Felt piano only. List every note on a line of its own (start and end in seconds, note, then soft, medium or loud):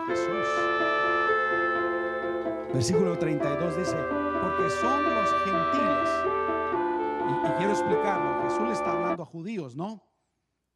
0.09 0.37 F4 medium
0.56 0.70 F4 medium
0.80 0.94 E4 medium
1.03 1.17 F4 medium
1.27 1.41 A4 medium
1.51 1.65 F4 medium
1.75 2.03 F4 medium
2.22 2.36 F4 medium
2.45 2.59 E4 medium
2.69 2.83 F4 medium
2.93 3.07 A4 medium
3.16 3.30 F4 medium
3.40 3.68 E4 medium
3.87 4.01 E4 medium
4.11 4.25 D4 medium
4.35 4.49 E4 medium
4.58 4.72 G4 medium
4.82 4.96 E4 medium
5.06 5.34 E4 medium
5.53 5.67 E4 medium
5.77 5.91 D4 medium
6.01 6.15 E4 medium
6.24 6.38 G4 medium
6.48 6.62 E4 medium
6.72 7.00 F4 medium
7.19 7.33 F4 medium
7.44 7.57 E4 medium
7.67 7.81 F4 medium
7.90 8.04 A4 medium
8.14 8.28 F4 medium
8.38 8.66 F4 medium
8.85 8.99 F4 medium
9.09 9.17 E4 medium